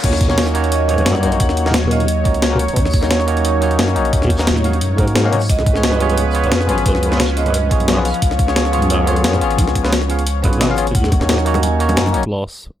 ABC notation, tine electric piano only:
X:1
M:4/4
L:1/16
Q:"Swing 16ths" 1/4=176
K:Ebm
V:1 name="Tine electric piano"
[B,DEGd]3 [B,DEGd]3 [B,DEGd]4 [B,DEGd]4 [B,DEGd]2- | [B,DEGd]3 [B,DEGB] z2 [B,DEGf] z3 [B,DEGd]3 [B,DEGB] z2 | z3 [B,DEGd]3 [B,DEGd]4 [B,DEGd]4 [B,DEGd]2- | [B,DEGd]3 [B,DEGB] z2 [B,DEGf] z3 [B,DEGB]3 [B,DEGf] [B,DEGd] z |
z3 [CDFAd]3 [CDFAd]4 [CDFAd]4 [CDFAd]2- | [CDFAd]3 [CDFAc] z2 [CDFAf] z3 [CDFAd]3 [CDFAc] z2 | z3 [CDFAd]3 [CDFAd]4 [CDFAd]4 [CDFAd]2- | [CDFAd]3 [CDFAc] z2 [CDFAf] z3 [CDFAc]3 [CDFAf] [CDFAd] z |
z3 [B,DEGd]3 [B,DEGd]4 [B,DEGd]4 [B,DEGd]2 |]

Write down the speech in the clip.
Systems by Aaron Tupe- Tupons. HP WebOS, the mobile Linux platform done right by Matt Naroki. Advanced Video Production with Floss